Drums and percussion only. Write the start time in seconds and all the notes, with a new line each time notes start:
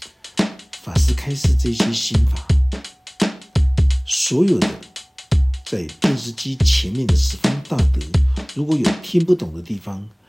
0.02 closed hi-hat
0.24 closed hi-hat
0.38 snare, closed hi-hat
0.59 closed hi-hat
0.73 closed hi-hat
0.95 kick, closed hi-hat
1.08 closed hi-hat
1.30 closed hi-hat
1.44 kick, closed hi-hat
1.66 closed hi-hat
1.80 snare, closed hi-hat
2.01 closed hi-hat
2.14 kick, closed hi-hat
2.36 closed hi-hat
2.49 kick, closed hi-hat
2.72 snare, closed hi-hat
2.85 closed hi-hat
3.07 closed hi-hat
3.20 snare, closed hi-hat
3.42 closed hi-hat
3.55 kick, closed hi-hat
3.78 kick, closed hi-hat
3.91 closed hi-hat
4.13 closed hi-hat
4.26 closed hi-hat
4.48 closed hi-hat
4.62 snare, closed hi-hat
4.83 closed hi-hat
4.96 closed hi-hat
5.18 closed hi-hat
5.31 kick, closed hi-hat
5.54 closed hi-hat
5.67 closed hi-hat
5.89 closed hi-hat
6.02 snare, closed hi-hat
6.24 closed hi-hat
6.38 closed hi-hat
6.60 kick, closed hi-hat
6.73 closed hi-hat
6.95 closed hi-hat
7.09 kick, closed hi-hat
7.30 closed hi-hat
7.44 snare, closed hi-hat
7.65 closed hi-hat
7.79 kick, closed hi-hat
8.01 closed hi-hat
8.14 kick, closed hi-hat
8.36 snare, closed hi-hat
8.49 closed hi-hat
8.71 closed hi-hat
8.85 snare, closed hi-hat
9.06 closed hi-hat
9.20 closed hi-hat